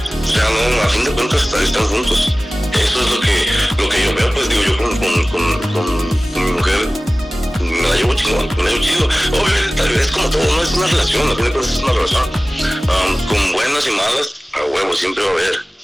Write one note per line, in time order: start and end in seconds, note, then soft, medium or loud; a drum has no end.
0.00 2.23 D#3 medium
0.00 9.91 A#3 medium
0.00 2.23 C#4 medium
0.00 2.24 F4 medium
0.00 2.24 F#4 medium
0.11 0.28 D#1 loud
0.11 0.19 D#4 medium
0.11 0.19 D#5 medium
0.11 open hi-hat loud
0.23 0.28 D#4 medium
0.23 0.28 D#5 medium
0.23 closed hi-hat soft
0.23 shaker medium
0.35 0.52 D#1 loud
0.35 0.40 D#4 loud
0.35 0.40 D#5 medium
0.35 kick loud
0.35 closed hi-hat medium
0.35 shaker medium
0.47 0.52 D#5 loud
0.47 0.52 D#6 medium
0.47 shaker soft
0.59 0.76 D#1 medium
0.59 0.67 A#3 medium
0.59 0.67 A#4 medium
0.59 open hi-hat loud
0.71 0.76 D#5 medium
0.71 0.76 D#6 medium
0.71 closed hi-hat soft
0.71 shaker medium
0.83 1.00 D#1 medium
0.83 0.91 D#4 loud
0.83 0.91 D#5 medium
0.83 kick loud
0.83 clap loud
0.83 closed hi-hat medium
0.83 shaker medium
0.95 1.00 D#4 medium
0.95 1.00 D#5 medium
0.95 shaker soft
1.07 1.16 D#1 loud
1.07 1.18 F#4 loud
1.07 1.18 F#5 medium
1.07 open hi-hat loud
1.19 1.30 D#4 medium
1.19 1.30 D#5 medium
1.19 closed hi-hat soft
1.19 shaker medium
1.31 1.48 D#1 medium
1.31 1.39 D#5 loud
1.31 1.39 D#6 medium
1.31 kick loud
1.31 closed hi-hat medium
1.31 shaker medium
1.43 1.51 G#4 medium
1.43 1.51 G#5 medium
1.43 shaker soft
1.55 1.72 D#1 medium
1.55 1.63 D#4 medium
1.55 1.63 D#5 medium
1.55 open hi-hat loud
1.67 1.72 D#4 medium
1.67 1.72 D#5 medium
1.67 closed hi-hat medium
1.67 shaker medium
1.79 1.88 D#1 medium
1.79 1.84 D#4 loud
1.79 1.84 D#5 medium
1.79 kick loud
1.79 clap loud
1.79 closed hi-hat medium
1.79 shaker medium
1.91 1.96 D#5 loud
1.91 1.96 D#6 medium
1.91 closed hi-hat soft
1.91 shaker soft
2.03 2.20 D#1 loud
2.03 2.11 A#3 medium
2.03 2.11 A#4 medium
2.03 open hi-hat loud
2.15 2.20 D#5 medium
2.15 2.20 D#6 medium
2.15 closed hi-hat soft
2.15 shaker medium
2.27 2.44 G#1 loud
2.27 6.07 G#3 medium
2.27 6.07 B3 medium
2.27 2.35 D#4 loud
2.27 2.35 D#5 medium
2.27 kick loud
2.27 closed hi-hat medium
2.27 shaker medium
2.39 2.44 D#4 medium
2.39 2.44 D#5 medium
2.39 shaker soft
2.51 2.68 G#1 medium
2.51 2.62 F#4 loud
2.51 2.62 F#5 medium
2.51 open hi-hat medium
2.63 2.74 D#4 medium
2.63 2.74 D#5 medium
2.63 closed hi-hat medium
2.63 shaker medium
2.75 2.92 G#1 medium
2.75 2.83 D#5 loud
2.75 2.83 D#6 medium
2.75 kick loud
2.75 clap loud
2.75 closed hi-hat medium
2.75 shaker medium
2.87 2.95 G#4 medium
2.87 2.95 G#5 medium
2.87 shaker soft
2.99 3.08 G#1 loud
2.99 3.07 D#4 medium
2.99 3.07 D#5 medium
2.99 open hi-hat loud
3.11 3.16 D#4 medium
3.11 3.16 D#5 medium
3.11 closed hi-hat medium
3.11 shaker medium
3.23 3.40 G#1 medium
3.23 3.28 D#4 loud
3.23 3.28 D#5 medium
3.23 kick loud
3.23 closed hi-hat medium
3.23 shaker medium
3.35 3.40 D#5 loud
3.35 3.40 D#6 medium
3.35 shaker soft
3.47 3.64 G#1 medium
3.47 3.55 A#3 medium
3.47 3.54 A#4 medium
3.47 open hi-hat loud
3.59 3.64 D#5 medium
3.59 3.64 D#6 medium
3.59 closed hi-hat medium
3.59 shaker medium
3.71 3.80 G#1 medium
3.71 3.79 D#4 loud
3.71 3.79 D#5 medium
3.71 kick loud
3.71 clap loud
3.71 closed hi-hat medium
3.71 shaker medium
3.83 3.88 D#4 medium
3.83 3.88 D#5 medium
3.83 closed hi-hat soft
3.83 shaker soft
3.95 4.12 G#1 loud
3.95 4.06 F#4 loud
3.95 4.06 F#5 medium
3.95 open hi-hat loud
4.07 4.18 D#4 medium
4.07 4.18 D#5 medium
4.07 closed hi-hat medium
4.07 shaker medium
4.19 4.36 G#1 loud
4.19 4.27 D#5 loud
4.19 4.27 D#6 medium
4.19 kick loud
4.19 closed hi-hat medium
4.19 shaker medium
4.31 4.39 G#4 medium
4.31 4.39 G#5 medium
4.31 closed hi-hat soft
4.31 shaker soft
4.43 4.60 G#1 medium
4.43 4.51 D#4 medium
4.43 4.51 D#5 medium
4.43 open hi-hat medium
4.55 4.60 D#4 medium
4.55 4.60 D#5 medium
4.55 closed hi-hat medium
4.55 shaker medium
4.67 4.84 G#1 loud
4.67 4.72 D#4 loud
4.67 4.72 D#5 medium
4.67 kick loud
4.67 clap loud
4.67 closed hi-hat medium
4.67 shaker medium
4.79 4.84 D#5 loud
4.79 4.84 D#6 medium
4.79 closed hi-hat soft
4.79 shaker soft
4.91 5.00 G#1 loud
4.91 4.99 A#3 medium
4.91 4.99 A#4 medium
4.91 open hi-hat loud
5.03 5.08 D#5 medium
5.03 5.08 D#6 medium
5.03 closed hi-hat medium
5.03 shaker medium
5.15 5.32 G#1 medium
5.15 5.23 D#4 loud
5.15 5.23 D#5 medium
5.15 kick loud
5.15 closed hi-hat medium
5.15 shaker medium
5.27 5.32 D#4 medium
5.27 5.32 D#5 medium
5.27 shaker soft
5.39 5.56 G#1 medium
5.39 5.47 A#4 loud
5.39 5.47 A#5 medium
5.39 open hi-hat loud
5.51 5.58 D#4 loud
5.51 5.58 D#5 medium
5.51 closed hi-hat medium
5.51 shaker medium
5.63 5.80 G#2 medium
5.63 5.74 D#4 loud
5.63 5.74 D#5 medium
5.63 clap loud
5.63 closed hi-hat medium
5.63 shaker medium
5.75 5.86 D#4 medium
5.75 5.86 D#5 medium
5.75 closed hi-hat soft
5.75 shaker soft
5.87 6.04 G#1 loud
5.87 5.92 D#4 medium
5.87 5.92 D#5 medium
5.87 open hi-hat loud
5.99 6.07 D#4 medium
5.99 6.07 D#5 medium
5.99 closed hi-hat medium
5.99 shaker medium
6.11 6.28 D#1 loud
6.11 13.45 D#3 medium
6.11 9.91 C#4 medium
6.11 6.19 D#4 loud
6.11 8.01 F4 medium
6.11 9.91 F#4 medium
6.11 6.19 D#5 medium
6.11 kick loud
6.11 closed hi-hat medium
6.11 crash medium
6.11 shaker medium
6.23 6.28 D#4 medium
6.23 6.28 D#5 medium
6.23 shaker soft
6.35 6.52 D#1 medium
6.35 6.46 F#4 loud
6.35 6.46 F#5 medium
6.35 open hi-hat loud
6.47 6.58 D#4 medium
6.47 6.58 D#5 medium
6.47 closed hi-hat medium
6.47 shaker medium
6.59 6.76 D#1 medium
6.59 6.67 D#5 loud
6.59 6.67 D#6 medium
6.59 kick loud
6.59 clap loud
6.59 closed hi-hat medium
6.59 shaker medium
6.71 6.78 G#4 medium
6.71 6.79 G#5 medium
6.71 shaker soft
6.83 6.92 D#1 loud
6.83 6.90 D#4 medium
6.83 6.91 D#5 medium
6.83 open hi-hat loud
6.95 7.00 D#4 medium
6.95 7.00 D#5 medium
6.95 closed hi-hat medium
6.95 shaker medium
7.07 7.24 D#1 medium
7.07 7.12 D#4 loud
7.07 7.12 D#5 medium
7.07 kick loud
7.07 closed hi-hat medium
7.07 shaker medium
7.19 7.24 D#5 loud
7.19 7.24 D#6 medium
7.19 shaker soft
7.31 7.48 D#1 medium
7.31 7.36 F4 medium
7.31 7.36 F5 medium
7.31 open hi-hat loud
7.43 7.48 D#5 medium
7.43 7.48 D#6 medium
7.43 closed hi-hat medium
7.43 shaker medium
7.55 7.64 D#1 medium
7.55 7.62 D#4 loud
7.55 7.62 D#5 medium
7.55 kick loud
7.55 clap loud
7.55 closed hi-hat medium
7.55 shaker medium
7.67 7.72 D#4 medium
7.67 7.72 D#5 medium
7.67 closed hi-hat soft
7.67 shaker soft
7.79 7.96 D#1 loud
7.79 7.90 F#4 loud
7.79 7.90 F#5 medium
7.79 open hi-hat loud
7.91 8.02 D#4 medium
7.91 8.02 D#5 medium
7.91 closed hi-hat medium
7.91 shaker medium
8.03 8.20 D#1 loud
8.03 9.93 D#4 medium
8.03 8.10 D#5 loud
8.03 8.10 D#6 medium
8.03 kick loud
8.03 closed hi-hat medium
8.03 shaker medium
8.15 8.22 G#4 medium
8.15 8.22 G#5 medium
8.15 shaker soft
8.27 8.44 D#1 medium
8.27 8.34 D#4 medium
8.27 8.34 D#5 medium
8.27 open hi-hat loud
8.39 8.44 D#4 medium
8.39 8.44 D#5 medium
8.39 closed hi-hat medium
8.39 shaker medium
8.51 8.68 D#1 medium
8.51 8.56 D#4 loud
8.51 8.56 D#5 medium
8.51 kick loud
8.51 clap loud
8.51 closed hi-hat medium
8.51 shaker medium
8.63 8.68 D#5 loud
8.63 8.68 D#6 medium
8.63 shaker soft
8.75 8.84 D#1 loud
8.75 8.80 F4 medium
8.75 8.80 F5 medium
8.75 open hi-hat loud
8.87 8.92 D#5 medium
8.87 8.92 D#6 medium
8.87 closed hi-hat medium
8.87 shaker medium
8.99 9.16 D#1 medium
8.99 9.07 D#4 loud
8.99 9.06 D#5 medium
8.99 kick loud
8.99 closed hi-hat medium
8.99 shaker medium
9.11 9.16 D#4 medium
9.11 9.16 D#5 medium
9.11 shaker soft
9.23 9.40 D#1 medium
9.23 9.34 F#4 loud
9.23 9.34 F#5 medium
9.23 open hi-hat loud
9.35 9.46 D#4 medium
9.35 9.46 D#5 medium
9.35 closed hi-hat medium
9.35 shaker medium
9.47 9.56 D#1 medium
9.47 9.54 D#5 loud
9.47 9.55 D#6 medium
9.47 kick loud
9.47 clap loud
9.47 closed hi-hat medium
9.47 shaker medium
9.59 9.67 G#4 medium
9.59 9.66 G#5 medium
9.59 closed hi-hat soft
9.59 shaker soft
9.71 9.88 D#1 loud
9.71 9.79 D#4 medium
9.71 9.79 D#5 medium
9.71 open hi-hat loud
9.83 9.88 D#4 medium
9.83 9.88 D#5 medium
9.83 closed hi-hat medium
9.83 shaker medium
9.95 10.12 D#1 loud
9.95 11.85 B3 medium
9.95 13.45 C#4 medium
9.95 10.00 D#4 loud
9.95 10.00 D#5 medium
9.95 kick loud
9.95 closed hi-hat medium
9.95 shaker medium
10.07 10.12 D#5 loud
10.07 10.12 D#6 medium
10.07 shaker soft
10.19 10.36 D#1 medium
10.19 10.24 F4 medium
10.19 10.24 F5 medium
10.19 open hi-hat loud
10.31 10.36 D#5 medium
10.31 10.36 D#6 medium
10.31 closed hi-hat soft
10.31 shaker medium
10.43 10.60 D#1 medium
10.43 10.51 D#4 loud
10.43 10.51 D#5 medium
10.43 kick loud
10.43 clap loud
10.43 closed hi-hat medium
10.43 shaker soft
10.55 10.60 D#4 medium
10.55 10.60 D#5 medium
10.55 shaker soft
10.67 10.76 D#1 loud
10.67 10.78 F#4 loud
10.67 10.78 F#5 medium
10.67 open hi-hat loud
10.79 10.90 D#4 medium
10.79 10.90 D#5 medium
10.79 closed hi-hat medium
10.79 shaker medium
10.91 11.08 D#1 medium
10.91 10.99 D#5 loud
10.91 10.99 D#6 medium
10.91 kick loud
10.91 closed hi-hat medium
10.91 shaker medium
11.03 11.11 G#4 medium
11.03 11.11 G#5 medium
11.03 shaker soft
11.15 11.32 D#1 medium
11.15 11.23 D#4 medium
11.15 11.23 D#5 medium
11.15 open hi-hat loud
11.27 11.32 D#4 medium
11.27 11.32 D#5 medium
11.27 closed hi-hat medium
11.27 shaker medium
11.39 11.48 D#1 medium
11.39 11.44 D#4 loud
11.39 11.44 D#5 medium
11.39 kick loud
11.39 clap loud
11.39 closed hi-hat medium
11.39 shaker medium
11.51 11.56 D#5 loud
11.51 11.56 D#6 medium
11.51 closed hi-hat soft
11.51 shaker soft
11.63 11.80 D#1 loud
11.63 11.68 F4 medium
11.63 11.68 F5 medium
11.63 open hi-hat loud
11.75 11.80 D#5 medium
11.75 11.80 D#6 medium
11.75 closed hi-hat soft
11.75 shaker medium
11.87 12.04 D#1 loud
11.87 13.45 A#3 medium
11.87 11.95 D#4 loud
11.87 11.95 D#5 medium
11.87 kick loud
11.87 closed hi-hat medium
11.87 shaker medium
11.99 12.04 D#4 medium
11.99 12.04 D#5 medium
11.99 shaker soft
12.11 12.28 D#1 medium
12.11 12.22 F#4 loud
12.11 12.22 F#5 medium
12.11 kick medium
12.11 open hi-hat loud
12.23 12.34 D#4 medium
12.23 12.34 D#5 medium
12.23 closed hi-hat soft
12.23 shaker medium
12.35 12.52 D#1 loud
12.35 12.43 D#5 loud
12.35 12.43 D#6 medium
12.35 kick loud
12.35 clap loud
12.35 closed hi-hat medium
12.35 shaker medium
12.47 12.55 G#4 medium
12.47 12.55 G#5 medium
12.47 closed hi-hat soft
12.47 shaker soft
12.59 12.68 D#1 loud
12.59 12.67 D#4 medium
12.59 12.67 D#5 medium
12.59 open hi-hat loud
12.71 12.76 D#4 medium
12.71 12.76 D#5 medium
12.71 closed hi-hat soft
12.71 shaker medium
12.83 13.00 D#1 medium
12.83 12.88 D#4 loud
12.83 12.88 D#5 medium
12.83 kick loud
12.83 closed hi-hat medium
12.83 shaker medium
12.95 13.00 D#5 loud
12.95 13.00 D#6 medium
12.95 shaker soft
13.07 13.24 D#1 medium
13.07 13.18 C#4 medium
13.07 13.18 C#5 medium
13.07 open hi-hat loud
13.19 13.30 F4 loud
13.19 13.30 F5 medium
13.19 closed hi-hat medium
13.19 shaker medium
13.31 13.40 D#1 loud
13.31 13.42 D#4 loud
13.31 13.42 D#5 medium
13.31 kick loud
13.31 clap loud
13.31 closed hi-hat medium
13.31 shaker medium